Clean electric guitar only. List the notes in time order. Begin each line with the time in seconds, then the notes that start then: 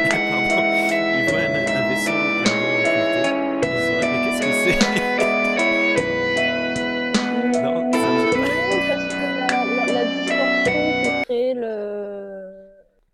Already playing: C#2 G#2 E3 E4
0.11 G#3
0.50 E3
1.28 C#2
1.66 G#2
2.06 E3
2.45 G#3
2.84 E3
3.24 C#4
3.63 E2
4.02 B2
4.40 G#3
4.79 B3
5.19 G#3
5.59 E4
5.97 E2
6.36 B2
7.15 B3
7.93 E4
8.32 B1
8.71 F#2
9.10 F#2
9.49 B2
9.89 F#2
10.27 B2
10.66 B1
11.05 F#2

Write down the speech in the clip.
pardon, ils voient un, un vaisseau Klingon occulté. Ils sont là, mais qu'est-ce que c'est? Non, ça vous a pas- Non, parce que la, la, la distorsion que créait le